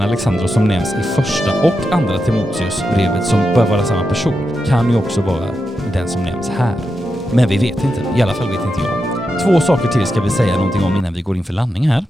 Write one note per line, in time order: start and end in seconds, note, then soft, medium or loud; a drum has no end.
0.00 0.20 B1 medium
0.00 0.74 F3 medium
0.00 1.74 G3 medium
0.00 0.13 G3 medium
0.00 0.13 D4 medium
0.00 0.13 F4 medium
0.00 0.25 D5 medium
0.16 snare medium
0.28 0.70 B1 medium
0.28 0.52 E5 loud
0.28 concert bass drum medium
0.52 0.62 G3 medium
0.52 0.63 D4 medium
0.52 0.63 F4 medium
0.52 0.78 F5 medium
0.52 snare medium
0.77 1.20 C2 medium
0.77 1.78 E3 medium
0.77 1.24 G5 loud
0.77 concert bass drum medium
0.77 snare medium
0.91 snare medium
1.03 1.13 G3 medium
1.03 1.12 C4 medium
1.03 1.12 E4 medium
1.03 snare medium
1.28 1.65 G1 medium
1.28 1.74 D5 loud
1.28 concert bass drum medium
1.28 snare medium
1.53 1.62 G3 medium
1.53 1.63 C4 medium
1.53 1.63 E4 medium
1.53 snare medium
1.66 snare medium
1.77 2.19 A1 medium
1.77 2.74 D#3 medium
1.77 3.78 F3 medium
1.77 2.28 C5 loud
1.77 concert bass drum medium
1.77 snare medium
2.04 2.13 F3 medium
2.04 2.13 C4 medium
2.04 2.13 D#4 medium
2.16 snare medium
2.27 2.69 A1 medium
2.27 2.39 D5 loud
2.27 concert bass drum medium
2.52 2.63 F3 medium
2.52 2.63 C4 medium
2.52 2.63 D#4 medium
2.52 2.76 D#5 loud
2.52 snare medium
2.77 3.20 A#1 medium
2.77 4.78 D3 medium
2.77 3.24 F5 loud
2.77 concert bass drum medium
2.77 snare medium
2.90 snare medium
3.02 3.13 F3 medium
3.02 3.13 A#3 medium
3.02 3.13 D4 medium
3.02 snare medium
3.27 3.70 F2 medium
3.27 3.74 F4 loud
3.27 concert bass drum medium
3.27 snare medium
3.52 3.62 F3 medium
3.52 3.62 A#3 medium
3.52 3.63 D4 medium
3.52 snare medium
3.65 snare medium
3.78 4.20 G1 medium
3.78 4.74 A#3 medium
3.78 4.25 G4 loud
3.78 concert bass drum medium
3.78 snare medium
3.78 crash soft
4.04 4.13 A#3 medium
4.04 4.13 D4 medium
4.16 snare medium
4.27 4.69 D2 medium
4.27 4.40 A4 loud
4.27 concert bass drum medium
4.53 4.63 A#3 medium
4.53 4.63 D4 medium
4.53 4.76 A#4 loud
4.53 snare medium
4.78 5.20 C2 medium
4.78 5.25 F3 medium
4.78 5.28 A3 medium
4.78 4.89 C5 medium
4.78 concert bass drum medium
4.78 snare medium
4.91 snare medium
5.03 5.12 F3 medium
5.03 5.12 A3 medium
5.03 5.12 C4 medium
5.03 5.74 E4 medium
5.03 snare medium
5.28 5.70 C2 medium
5.28 5.78 G3 medium
5.28 5.78 A#3 medium
5.28 concert bass drum medium
5.28 snare medium
5.53 5.63 G3 medium
5.53 5.63 A#3 medium
5.53 5.63 C4 medium
5.53 snare medium
5.66 snare medium
5.77 6.19 F2 medium
5.77 6.23 F3 medium
5.77 6.20 A3 medium
5.77 7.48 F4 medium
5.77 concert bass drum medium
5.77 snare medium
6.03 6.12 F3 soft
6.03 6.12 A3 medium
6.03 6.12 C4 medium
6.16 snare medium
6.27 6.69 C2 medium
6.27 6.74 G3 medium
6.27 concert bass drum medium
6.52 6.61 F3 medium
6.52 6.62 A3 soft
6.52 6.62 C4 medium
6.52 snare soft
6.77 7.19 F2 medium
6.77 7.03 A3 medium
6.77 concert bass drum medium
6.77 snare medium
7.02 7.11 F3 medium
7.02 7.12 A3 soft
7.02 7.26 A#3 medium
7.02 7.11 C4 soft
7.27 7.65 C2 medium
7.27 7.77 C4 medium
7.27 concert bass drum medium
7.27 snare medium
7.53 7.62 F3 soft
7.53 7.62 A3 soft
7.53 7.62 C4 soft
7.77 8.19 D2 medium
7.77 8.24 A4 medium
7.77 8.24 A5 medium
7.77 concert bass drum medium
7.77 snare medium
7.77 crash medium
8.02 8.11 F3 medium
8.02 8.11 C4 medium
8.02 8.11 D4 medium
8.02 snare medium
8.27 8.69 A1 medium
8.27 8.63 D5 loud
8.27 8.62 D6 medium
8.27 concert bass drum medium
8.27 snare medium
8.40 snare medium
8.52 8.61 F3 medium
8.52 8.62 F3 medium
8.52 8.61 C4 medium
8.52 8.62 C4 medium
8.52 8.62 D4 medium
8.52 snare medium
8.65 8.71 C5 medium
8.65 8.77 C6 medium
8.77 9.19 A#1 medium
8.77 9.12 D5 medium
8.77 9.12 D6 medium
8.77 concert bass drum medium
8.77 snare medium
9.02 9.11 F3 medium
9.02 9.12 F3 medium
9.02 9.12 A#3 medium
9.02 9.11 D4 medium
9.02 9.12 D4 medium
9.02 snare medium
9.15 9.28 E5 loud
9.15 9.26 E6 medium
9.26 9.69 F2 medium
9.26 9.73 F5 loud
9.26 9.74 F6 medium
9.26 concert bass drum medium
9.52 9.61 F3 medium
9.52 9.62 F3 medium
9.52 9.61 A#3 medium
9.52 9.61 D4 medium
9.52 9.62 D4 medium
9.52 snare medium
9.76 10.19 A#1 medium
9.76 10.11 D5 loud
9.76 10.12 D6 medium
9.76 concert bass drum medium
9.76 snare medium
10.02 10.11 E3 medium
10.02 10.11 G3 medium
10.02 10.10 C4 medium
10.02 10.11 C4 medium
10.02 10.11 E4 medium
10.02 snare medium
10.14 10.26 C5 medium
10.14 10.19 C6 medium
10.27 10.69 A#1 medium
10.27 10.73 C5 loud
10.27 10.78 C6 medium
10.27 concert bass drum medium
10.27 snare medium
10.40 snare medium
10.52 10.61 E3 medium
10.52 10.62 G3 medium
10.52 10.60 C4 medium
10.52 10.62 C4 medium
10.52 10.62 E4 medium
10.52 snare medium
10.76 11.00 A#1 medium
10.76 11.00 A#4 medium
10.76 11.00 A#5 medium
10.76 concert bass drum medium
10.76 snare medium